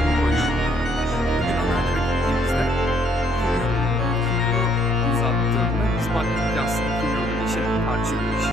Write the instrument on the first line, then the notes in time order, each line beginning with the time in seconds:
pipe organ
Already playing: D1 D2 F5
0.05 A#3
0.14 A#4
0.31 D#1 D#2 F#5
0.49 A#4
0.58 D#4
0.67 D#5
0.85 F#5
0.98 D#4
1.03 D#5
1.12 A#3
1.21 A#4
1.27 D#4
1.41 F1 F2 F5
1.59 A4
1.67 C4
1.76 C5
1.94 F5
2.08 C4
2.12 C5
2.22 A3
2.32 C4 A4
2.48 C3 F5
2.68 A4
2.77 C4
2.87 C5
3.05 F5
3.18 C4
3.23 C5
3.32 A3
3.41 A4
3.45 C4
3.57 A#1 A#2
3.71 F3
3.85 A#3
3.99 C#4
4.12 F4
4.26 F5
4.39 A#4
4.52 C#5
4.64 A#4
4.77 F5
4.90 F4
5.03 C#4
5.16 A#3
5.30 F3
5.44 A#3
5.57 F3
5.71 A1 A2
5.85 A3
5.97 C4
6.10 F4
6.23 C5
6.36 F5
6.49 C5
6.61 F5
6.75 C5
6.87 F5
7.00 C5
7.13 F4
7.26 C4
7.39 A3
7.52 C4
7.64 A3
7.78 A1 A2
7.90 A3
8.05 D#4
8.18 F4
8.31 C5
8.43 F5